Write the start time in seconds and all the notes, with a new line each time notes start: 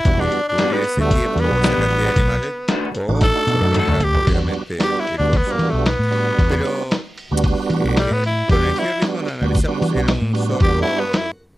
Already playing: E4
0.05 E1 G3 B3 D4 F#4, kick, closed hi-hat
0.21 D4
0.32 closed hi-hat
0.49 D4
0.57 E3 G3 B3 D4 F#4 G4, snare, closed hi-hat
0.73 B3
0.84 closed hi-hat
0.97 D2 G3 A3 B3 D4 F#4
1.11 kick, closed hi-hat
1.25 G3 B3 D4 F#4
1.36 E2, closed hi-hat
1.40 B3
1.51 B1
1.64 E3 B3 D4 G4, snare, closed hi-hat
1.78 A1
1.89 G3 B3 D4 F#4, closed hi-hat
2.16 B1, kick, closed hi-hat
2.43 closed hi-hat
2.68 D#3 A3 D4 F#4, snare, closed hi-hat
2.95 closed hi-hat
3.08 A1 A3 D4 D#4 F#4
3.21 A4, kick, snare, closed hi-hat
3.47 B2, closed hi-hat, high tom
3.61 F#2
3.74 D#3 A3 D4 F#4, closed hi-hat, mid tom
3.78 A4
3.88 D2, mid tom
4.00 G4, closed hi-hat, floor tom
4.15 floor tom
4.27 E2 G3 B3 D4 F#4, kick, crash, ride
4.54 ride
4.78 G3 B3 D4 F#4, snare, ride
4.83 G4
4.99 E4
5.07 ride
5.18 D2 G3 B3 D4 F#4
5.33 B3, kick, ride
5.46 G3 B3 D4 F#4
5.52 A#3
5.59 E3, ride
5.69 B1 A3
5.86 B3, snare, ride
5.99 A2
6.11 G3 B3 D4 F#4, ride
6.39 E2, kick, ride
6.65 ride
6.91 snare, ride
7.18 ride
7.31 D2 G3 B3 D4 F#4
7.44 kick, ride
7.70 E3, ride
7.84 B1
7.97 G3, snare, ride
8.11 A2 B3
8.24 E4, ride
8.48 E2 G3 B3 D4 F#4 G4, kick, ride
8.76 E4, ride
9.01 G3 B3 D4 F#4, snare, ride
9.28 ride
9.42 D2 G3 B3 D4 F#4
9.55 kick, ride
9.68 G3 B3 D4 F#4
9.82 E3, ride
9.95 B1
10.08 snare, ride
10.21 A2
10.33 G3 B3 D4 F#4, ride
10.60 E2 G4, kick, ride
10.82 E4
10.87 ride
11.00 B3
11.13 E4, snare, ride